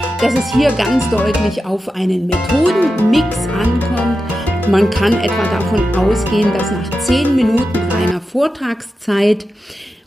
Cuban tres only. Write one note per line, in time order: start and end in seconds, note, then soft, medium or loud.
0.00 0.17 A5 loud
0.19 0.35 F5 loud
0.36 0.82 G5 medium
0.85 1.31 A5 medium
1.35 1.45 D#5 medium
1.35 1.45 G5 medium
1.35 1.45 A#5 medium
2.32 2.43 C5 loud
2.32 2.43 F5 medium
2.32 2.43 A5 medium
2.49 2.60 C5 medium
2.49 2.60 F5 loud
2.49 2.60 A5 medium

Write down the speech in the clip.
dass es hier ganz deutlich auf einen Methodenmix ankommt. Man kann etwa davon ausgehen, dass nach zehn Minuten reiner Vortragszeit